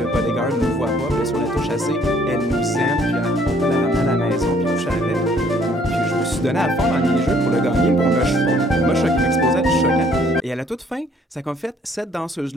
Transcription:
Already playing: A3 C4
0.04 D5 D6
0.13 A1, concert bass drum, snare
0.27 D5 D6
0.37 A3 C4 E4 A4 C5 C6
0.49 A#4 A#5, snare
0.61 E2 E4 A4 A5, concert bass drum, snare
0.85 A3 C4 E4 A4 C5 C6, snare
0.98 snare
1.07 D2 F3 D4 F4 A4 A5, concert bass drum, snare
1.21 A#4 A#5
1.33 F3 D4 F4 A4 A5, snare
1.45 G4 G5, snare
1.55 A1 A4 A5, concert bass drum, snare
1.69 A#4 A#5, snare
1.80 F3 D4 F4 A4 C5 C6, snare
1.91 D5 D6
2.02 D2 G4 D5 D6, concert bass drum, snare
2.28 F3 D4 F4 A4
2.39 snare
2.50 A1 F4 F5 F6, concert bass drum, snare
2.74 F3 D4 F4 A4 A5 A6, snare
2.87 snare
2.98 A#1 F3 D4 G5, concert bass drum, snare, crash
3.03 G6
3.13 F5 F6
3.22 F3 D4 F4 A#4 D5 D6, snare
3.35 E5 E6, snare
3.46 F2 G4, concert bass drum, snare
3.58 D5 D6, snare
3.70 F3 D4 F4 A#4 D5 D6, snare
3.84 E5 E6
3.93 A#1, concert bass drum, snare
4.07 E5 E6
4.18 F3 D4 F4 A#4 D5 D6
4.29 C5 C6, snare
4.40 F2 F4 A#4 A#5, concert bass drum, snare
4.64 F3 D4 F4 A#4 D5 D6, snare
4.78 snare
4.89 A1 F3 C4 C5 C6, concert bass drum, snare
5.01 D5 D6
5.13 F3 C4 F4 C5 C6, snare
5.25 A#4 A#5, snare
5.36 A1 C5 C6, concert bass drum, snare
5.48 D5 D6, snare
5.60 F3 C4 F4 C5 E5 E6, snare
5.73 F5
5.77 F6
5.83 A1 F5, concert bass drum, snare
5.87 F6
6.09 F3 C4 F4 C5
6.32 A1 C4, concert bass drum, snare
6.55 F3 C4 F4 C5 A5 A6
6.67 G5 G6
6.78 F2 A3 C4 F5 F6, concert bass drum, snare, crash
6.91 E5 E6
7.01 A3 C4 F4 C5 F5, snare
7.06 F6
7.15 E5 E6, snare
7.26 C2 D4 F5 F6, concert bass drum, snare
7.39 snare
7.50 A3 C4 F4 C5, snare
7.74 F2 C4 F5 F6, concert bass drum, snare
7.98 A3 C4 F4 C5 E5 E6
8.11 snare
8.21 C2 D4 F5 F6, concert bass drum, snare
8.34 G5 G6
8.45 A3 C4 F4 C5 A5 A6, snare
8.58 F5 F6, snare
8.69 E2 A#3 C4 G5 G6, concert bass drum, snare
8.83 F5 F6
8.92 A#3 C4 C5 E5 E6, snare
9.06 F5 F6, snare
9.17 E2 G5 G6, concert bass drum, snare
9.29 snare
9.39 A#3 C4 C5 A5 A6, snare
9.64 E2 A#5 A#6, concert bass drum, snare
9.88 A#3 C4 C5 G5 G6
10.00 snare
10.12 E2 G4 E5 E6, concert bass drum, snare
10.35 A#3 C4 C5 G5 G6, snare

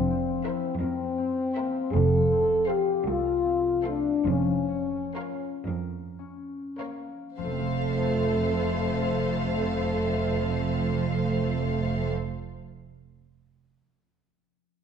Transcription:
Already playing: F1 F2 F3 C4
0.11 C4
0.45 E4 A#4 C5 E5
0.79 F2 C4 A#4
1.18 C4
1.55 A#3 A#4 C5 E5
1.93 F1 F2 F3 A4
2.31 C4
2.68 F4 G4 A4 C5 F5
3.06 C2 F4 A4
3.45 C4
3.83 A3 A4 C5 F5
3.88 D4
4.25 F1 F2 F3 C#4
4.68 C#4
5.16 F4 A#4 C#5 F5
5.65 F2 A#4
6.19 C#4
6.78 A#3 A#4 C#5 F5
7.38 F1 F2 F3 A4 C5 F5
7.42 A3
7.51 C4
7.58 F4
7.65 C5

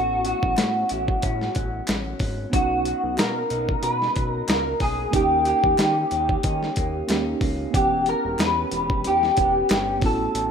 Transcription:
Already playing: A1 A2 E3 B3 C#4 E4 F#4
0.25 F#3 F#4, closed hi-hat
0.43 A1, kick
0.57 A2 C#4, snare, clap, closed hi-hat
0.89 A1 E4, closed hi-hat
1.08 kick
1.22 A2 C#4, kick, closed hi-hat
1.41 snare
1.55 A1 F#3, kick, closed hi-hat
1.87 A1 C#4, snare, clap, closed hi-hat
2.19 G#1 F#3, kick, open hi-hat
2.50 B1 B2 B3 C#4 D#4 F#4, kick, closed hi-hat
2.55 F#4
2.85 F#3, closed hi-hat
3.04 B1
3.18 B2 A#3 A#4, snare, clap, closed hi-hat
3.50 B1 D#4, closed hi-hat
3.69 kick
3.83 B2 B4, closed hi-hat
4.02 snare
4.15 B1 F#3, kick, closed hi-hat
4.30 A#4
4.48 C#2 A#3 A#4, snare, clap, closed hi-hat
4.80 B1 F#3 G#4, kick, open hi-hat
5.11 D#2 D#3 A#3 C#4 D#4 G4, kick, closed hi-hat
5.16 G4
5.45 A#3 G4, closed hi-hat
5.63 D#2, kick
5.78 D#3 C#4, snare, clap, closed hi-hat
6.11 D#2 G4, closed hi-hat
6.29 kick
6.43 D#3 C#4, kick, closed hi-hat
6.63 snare
6.76 D#2 A#3, kick, closed hi-hat
7.07 D#2 A#3 C#4 D#4 G4, snare, clap, closed hi-hat
7.41 C#2 A#3, kick, open hi-hat
7.71 E1 E3 B3 C#4 F#5, kick, closed hi-hat
7.75 G4
8.06 B3 A#4, closed hi-hat
8.25 E1
8.39 E2 C#4 B4, snare, clap, closed hi-hat
8.71 E1 G4, closed hi-hat
8.90 kick
9.04 E2 C#4 G4, closed hi-hat
9.23 snare
9.37 E1 B3, kick, closed hi-hat
9.69 G1 C#4, snare, clap, closed hi-hat
9.99 A1 B3 C#4 E4, kick, open hi-hat
10.03 A2 F#4 A4
10.35 A1 A2, closed hi-hat

